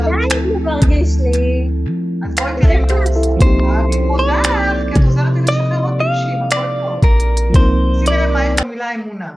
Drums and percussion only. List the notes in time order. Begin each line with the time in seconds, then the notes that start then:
0.30 finger snap, closed hi-hat
0.82 kick, closed hi-hat
1.33 closed hi-hat
2.37 finger snap, closed hi-hat
2.63 kick
2.89 closed hi-hat
3.06 closed hi-hat
3.23 closed hi-hat
3.40 kick, closed hi-hat
3.92 closed hi-hat
4.44 finger snap, closed hi-hat
4.95 kick, closed hi-hat
5.47 closed hi-hat
6.51 finger snap, closed hi-hat
7.02 kick, closed hi-hat
7.20 closed hi-hat
7.37 closed hi-hat
7.54 kick, closed hi-hat
8.06 closed hi-hat
8.57 finger snap, closed hi-hat